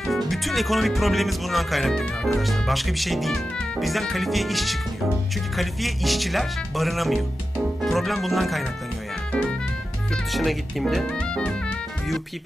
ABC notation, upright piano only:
X:1
M:4/4
L:1/8
Q:"Swing" 1/4=237
K:Fphr
V:1 name="Upright piano"
[G,B,_CDA] z4 z [F,CD=DA]2 | [G,B,DEA]3 z3 [G,B,DEA] z | z [F,B,C=DA] z6 | [F,B,=DE=G]3 z2 [F,B,DEG] z2 |
z [F,=A,^CE^G]3 z3 [F,^G,=CE=G] | [K:Fm] z6 z [=E,A,=B,DA] | z6 z [F,B,CEA] | z3 [F,B,CEA] z [F,B,CEA] z2 |
z [F,=A,CE_G] z6 | z [F,B,CDA] z6 | z [F,G,B,DG] z3 [=E,B,C^DB]3 | z [F,A,CEG] z6 |]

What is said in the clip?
bütün ekonomik problemimiz bundan kaynaklanıyor arkadaşlar. Başka bir şey değil. Bizden kalifiye iş çıkmıyor. Çünkü kalifiye işçiler barınamıyor. Problem bundan kaynaklanıyor yani. Yurt dışına gittiğimde UPP